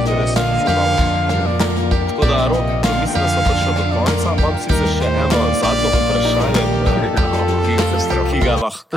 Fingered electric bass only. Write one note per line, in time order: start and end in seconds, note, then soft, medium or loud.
0.00 0.56 A#1 loud
0.68 0.95 F2 medium
0.98 2.07 F2 loud
2.22 3.04 A#1 loud
3.15 3.42 F2 medium
3.46 4.55 F2 loud
4.70 5.51 D#2 loud
5.63 5.90 A#1 medium
5.94 7.03 A#1 loud
7.17 7.99 F2 loud
8.11 8.38 C2 medium
8.42 8.62 C2 loud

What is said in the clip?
zdi res ful dobro. No. Uh -huh. Tako da, rok, eh, mislim, da smo prišli do konca. Imam sicer še eno zadnjo vprašanje, Oh, ki, ki, ga lahko,